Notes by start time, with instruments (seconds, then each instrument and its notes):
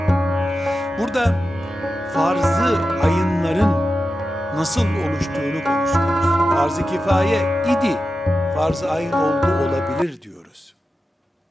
Already playing: tanpura C#2 G#2 C#3, santur D#4
0.08 santur C#4, tabla tin, tabla ge
0.28 tanpura C#3
0.66 tabla na
0.90 tanpura C#2
1.25 tabla tin, tabla ge
1.51 tanpura G#2
1.83 tabla tin
2.12 tanpura C#3, santur C#4, tabla na
2.43 santur E4, tabla na, tabla ge
2.52 santur E4
2.60 santur E4
2.67 santur E4
2.73 tanpura C#3, santur E4, tabla ge
2.82 santur E4
2.90 santur E4
3.03 santur D#4, tabla na, tabla ge
3.32 tabla ge
3.36 tanpura C#2
3.61 santur C#4, tabla tin, tabla ge
3.99 tanpura G#2
4.20 tabla na
4.59 tanpura C#3
4.77 tabla tin, tabla ge
5.07 tabla na
5.21 tanpura C#3, tabla ke
5.35 tabla tin
5.65 santur C#4
5.83 tanpura C#2
5.93 santur E4, tabla na, tabla ge
6.02 santur E4
6.08 santur E4
6.16 santur E4
6.23 santur E4, tabla ge
6.31 santur E4
6.40 santur E4
6.45 tanpura G#2
6.51 santur D#4, tabla te
6.67 tabla te
6.81 tabla ke
6.96 tabla te
7.05 tanpura C#3
7.09 santur C#4, tabla tin, tabla ge
7.65 tanpura C#3, tabla na
8.26 tanpura C#2, tabla tin, tabla ge
8.55 tabla na
8.70 tabla ke
8.84 tabla tin
8.91 tanpura G#2
9.12 santur C#4
9.43 santur E4, tabla na, tabla ge
9.51 tanpura C#3
9.72 tabla te
9.99 santur D#4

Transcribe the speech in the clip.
Burada farzı ayınların nasıl oluştuğunu konuşuyoruz. Farz-ı kifaye idi, farz-ı ayın oldu olabilir diyoruz.